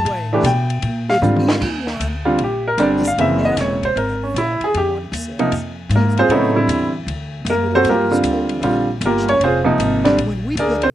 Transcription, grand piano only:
0.00 0.43 A5 medium
0.33 0.44 E3 medium
0.33 0.44 A3 medium
0.33 0.44 D4 medium
0.33 0.44 G4 medium
0.46 1.07 G5 medium
1.10 1.18 F5 loud
1.22 1.61 D3 medium
1.22 1.62 G3 medium
1.22 1.62 C4 medium
1.22 1.62 F4 medium
2.25 2.38 D3 medium
2.25 2.38 G3 medium
2.25 2.38 C4 medium
2.25 2.38 F4 medium
2.44 2.67 G4 medium
2.68 2.80 A#4 medium
2.79 3.02 D3 medium
2.79 3.03 G3 medium
2.79 3.03 C4 medium
2.79 3.03 D4 medium
2.79 3.06 D5 medium
3.08 3.19 F5 medium
3.19 3.78 C#3 medium
3.19 3.78 E3 medium
3.19 3.78 A#3 medium
3.19 3.78 C4 medium
3.19 3.45 E5 medium
3.45 3.57 D#5 medium
3.61 3.84 C#5 medium
3.85 3.97 C5 medium
3.97 4.22 A#4 medium
4.23 4.36 C#4 medium
4.38 4.62 E4 medium
4.64 4.75 G#4 medium
4.77 4.92 G4 medium
5.39 5.51 C3 medium
5.39 5.51 F3 medium
5.39 5.51 A#3 medium
5.39 5.51 D#4 medium
5.95 6.18 A#3 medium
5.95 6.18 A#4 medium
6.19 6.31 C4 medium
6.19 6.31 F4 medium
6.19 6.31 G#4 medium
6.19 6.31 C5 loud
6.30 6.53 C#3 medium
6.30 6.54 F#3 medium
6.30 6.56 A3 medium
6.30 6.53 B3 medium
6.30 6.55 C4 medium
6.30 6.54 D#4 medium
6.30 6.55 E4 medium
6.30 6.55 A4 medium
6.56 6.89 D3 medium
6.56 6.89 G3 medium
6.56 6.90 C4 medium
6.56 6.90 E4 medium
7.50 7.73 A#3 medium
7.50 7.73 A#4 medium
7.75 7.87 C4 medium
7.75 7.87 F#4 medium
7.75 7.87 A4 medium
7.75 7.86 C5 loud
7.89 8.12 A#3 medium
7.89 8.10 F4 medium
7.89 8.12 G4 medium
7.89 8.12 A#4 medium
8.11 8.60 D3 medium
8.11 8.61 G3 medium
8.11 8.61 C4 medium
8.11 8.61 F4 medium
8.64 8.87 D3 medium
8.64 8.86 G3 medium
8.64 8.86 C4 medium
8.64 8.87 F4 medium
9.05 9.29 A#3 medium
9.05 9.29 F4 medium
9.05 9.29 G4 medium
9.05 9.29 A#4 medium
9.29 9.41 C#4 medium
9.29 9.41 C#5 loud
9.44 9.58 C4 medium
9.44 9.59 F4 medium
9.44 9.58 G#4 medium
9.44 9.58 C5 medium
9.64 10.02 C3 medium
9.64 10.02 F3 medium
9.64 10.02 A#3 medium
9.64 10.02 D#4 medium
10.04 10.16 D3 medium
10.04 10.17 G3 medium
10.04 10.17 C4 medium
10.04 10.17 D4 medium
10.59 10.83 D4 medium
10.59 10.83 G#4 medium
10.59 10.83 A#4 medium
10.59 10.83 D5 medium
10.83 10.90 C4 medium
10.83 10.90 C5 medium

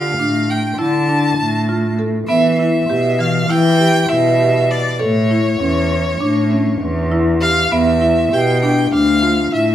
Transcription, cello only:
0.00 0.11 D3 medium
0.19 0.71 A2 medium
0.78 1.31 D3 medium
1.38 2.18 A2 medium
2.29 2.82 E3 medium
2.90 3.42 B2 medium
3.51 4.03 E3 medium
4.10 4.89 B2 medium
5.02 5.54 A2 medium
5.61 6.14 E2 medium
6.22 6.74 A2 medium
6.82 7.60 E2 loud
7.72 8.24 E2 medium
8.32 8.85 B2 medium
8.93 9.45 D2 medium
9.52 9.74 A2 medium

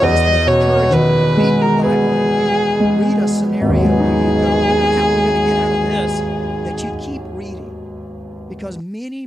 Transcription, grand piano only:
0.02 3.76 E2 soft
0.47 2.27 B2 soft
0.91 2.76 D#3 soft
1.37 2.79 G#3 soft
1.84 3.77 B3 soft
2.80 3.78 G#3 soft
3.61 6.66 G#1 soft
3.69 6.73 D#2 soft
3.76 6.81 F#3 soft
3.84 6.89 G#3 soft
3.92 6.97 B3 soft
4.00 7.05 D#4 soft

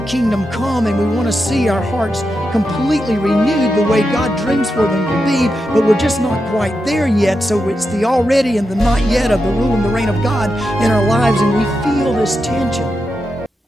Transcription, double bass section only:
0.00 0.20 C2 medium
0.24 2.62 F2 medium
2.66 3.84 D#2 medium
3.87 3.95 D#2 medium
4.17 4.25 D#2 medium
4.48 4.56 D#2 loud
4.78 4.86 D#2 medium
5.08 5.16 E2 medium
5.39 5.47 E2 medium
5.68 5.76 E2 medium
5.99 6.07 E2 medium
6.29 6.37 F2 medium
6.60 6.68 F2 medium
6.91 6.99 F#2 medium
7.22 7.30 F#2 medium
7.54 7.62 F2 medium
7.85 7.93 F2 medium
8.17 8.25 F2 medium
8.49 8.57 F2 medium
8.80 9.33 A#1 medium
9.42 9.95 A#1 medium
10.02 10.55 G#1 medium
10.62 11.16 G#1 loud
11.22 11.77 C#2 medium
11.84 12.39 D#2 loud
12.47 13.02 F1 medium
13.09 13.46 F1 medium

